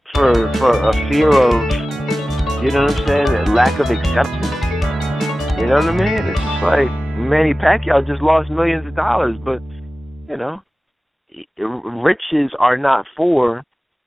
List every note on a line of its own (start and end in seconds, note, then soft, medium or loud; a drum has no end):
0.15 1.69 D2 medium
0.15 0.34 D2 medium
0.15 0.72 D3 medium
0.15 0.54 A3 medium
0.15 0.34 C#4 medium
0.15 1.13 F#4 medium
0.15 0.25 D5 medium
0.15 kick medium
0.15 closed hi-hat medium
0.25 0.34 E5 medium
0.34 1.31 C#4 soft
0.34 0.44 F#5 medium
0.34 kick medium
0.34 closed hi-hat medium
0.44 0.62 D2 medium
0.44 0.54 D5 medium
0.54 1.68 A3 soft
0.54 0.64 A4 medium
0.54 snare medium
0.54 closed hi-hat medium
0.64 0.73 C#5 medium
0.72 0.93 C#2 medium
0.72 2.27 D3 medium
0.72 0.83 D5 medium
0.72 closed hi-hat medium
0.84 0.93 F#5 medium
0.93 1.11 D2 medium
0.93 1.70 A2 medium
0.93 1.02 C#5 medium
0.93 kick medium
0.93 closed hi-hat medium
1.02 1.12 D5 medium
1.12 1.51 E4 soft
1.12 1.21 B4 medium
1.12 snare soft
1.12 closed hi-hat medium
1.21 1.39 C#2 medium
1.21 1.31 C#5 medium
1.31 1.42 B3 medium
1.31 1.40 A4 medium
1.31 snare medium
1.31 closed hi-hat medium
1.41 1.71 C#4 soft
1.41 1.51 A4 medium
1.51 1.69 D2 medium
1.51 1.60 G#4 medium
1.51 1.68 A4 medium
1.51 kick medium
1.51 closed hi-hat medium
1.61 1.70 A4 medium
1.70 3.26 D2 medium
1.70 1.98 D3 medium
1.70 1.79 D5 medium
1.70 kick medium
1.70 closed hi-hat medium
1.79 1.89 E5 medium
1.89 2.87 C#4 soft
1.89 1.99 F#5 medium
1.89 closed hi-hat medium
1.99 2.27 D3 medium
1.99 2.09 D5 medium
2.08 3.23 A3 medium
2.08 2.18 A4 medium
2.08 snare medium
2.08 closed hi-hat medium
2.19 2.28 C#5 medium
2.28 2.47 D2 medium
2.28 3.25 D3 medium
2.28 2.38 D5 medium
2.28 snare soft
2.28 closed hi-hat soft
2.38 2.46 F#5 medium
2.38 kick medium
2.47 2.75 D2 medium
2.47 3.25 A2 medium
2.47 2.57 C#5 medium
2.47 closed hi-hat medium
2.57 2.66 D5 medium
2.67 3.07 E4 soft
2.67 2.76 B4 medium
2.67 closed hi-hat soft
2.76 2.95 A1 medium
2.76 2.86 C#5 medium
2.86 3.24 C#4 medium
2.86 2.95 A4 medium
2.86 snare medium
2.86 closed hi-hat medium
2.96 3.05 A4 medium
2.96 kick medium
3.06 3.16 F#2 medium
3.06 3.15 G#4 medium
3.06 3.24 A4 soft
3.06 kick medium
3.06 closed hi-hat soft
3.16 3.25 A4 medium
3.25 4.79 E2 medium
3.25 3.44 E2 medium
3.25 3.85 E3 medium
3.25 3.67 G#3 medium
3.25 3.46 D4 medium
3.25 3.35 D5 medium
3.25 kick medium
3.25 closed hi-hat medium
3.30 4.24 G#4 medium
3.36 3.45 E5 medium
3.45 3.56 B3 medium
3.45 3.55 F#5 medium
3.45 kick medium
3.45 closed hi-hat soft
3.55 3.73 E2 medium
3.55 4.43 D4 soft
3.55 3.65 E5 medium
3.65 4.83 G#3 medium
3.65 3.75 B4 medium
3.65 snare medium
3.65 closed hi-hat medium
3.75 3.84 D5 medium
3.84 4.04 D2 medium
3.84 4.82 E3 medium
3.84 3.94 E5 medium
3.84 closed hi-hat medium
3.94 4.03 F#5 medium
4.04 4.22 E2 medium
4.04 4.80 B2 medium
4.04 4.14 C#5 medium
4.04 kick medium
4.04 closed hi-hat medium
4.14 4.24 D5 medium
4.24 4.62 G#4 soft
4.24 4.33 B4 medium
4.24 closed hi-hat medium
4.32 4.51 D2 medium
4.32 4.42 D5 medium
4.42 4.52 B3 medium
4.42 4.51 B4 medium
4.42 snare medium
4.42 closed hi-hat medium
4.52 4.81 D4 soft
4.52 4.62 B4 medium
4.52 snare soft
4.61 4.81 E2 medium
4.61 4.71 G#4 medium
4.61 4.84 G#4 soft
4.61 kick medium
4.61 closed hi-hat medium
4.71 4.81 A4 medium
4.82 6.35 D2 medium
4.82 5.09 D2 medium
4.82 5.39 D3 medium
4.82 5.20 G#3 medium
4.82 5.01 C#4 medium
4.82 5.77 E4 medium
4.82 4.91 D5 medium
4.82 kick medium
4.82 closed hi-hat medium
4.91 5.00 E5 medium
5.00 5.96 C#4 soft
5.00 5.10 F#5 medium
5.00 closed hi-hat medium
5.10 5.38 D3 medium
5.10 5.20 D5 medium
5.20 6.35 G#3 soft
5.20 5.30 A4 medium
5.20 snare medium
5.20 closed hi-hat medium
5.29 5.39 C#5 medium
5.39 5.58 D2 medium
5.39 6.40 D3 medium
5.39 5.48 D5 medium
5.39 closed hi-hat soft
5.48 5.58 F#5 medium
5.48 kick medium
5.58 5.87 D2 medium
5.58 6.36 A2 medium
5.58 5.67 C#5 medium
5.58 high tom soft
5.67 5.76 D5 medium
5.77 6.15 E4 soft
5.77 5.86 B4 medium
5.77 snare medium
5.86 6.07 A1 medium
5.86 5.97 C#5 medium
5.97 6.07 B3 soft
5.97 6.05 A4 medium
5.97 mid tom medium
6.06 6.36 C#4 soft
6.06 6.16 A4 medium
6.16 6.26 F#2 medium
6.16 6.55 E4 medium
6.16 6.25 G#4 medium
6.16 floor tom medium
6.25 6.36 A4 medium
6.35 10.26 D2 medium
6.35 10.23 D2 medium
6.35 6.39 D5 medium
6.35 6.47 F#5 medium
6.35 kick medium
6.35 crash medium
6.41 10.31 D3 medium
6.41 10.29 A5 medium
6.46 10.36 G#3 medium
6.46 10.33 D6 medium
6.56 10.46 E4 soft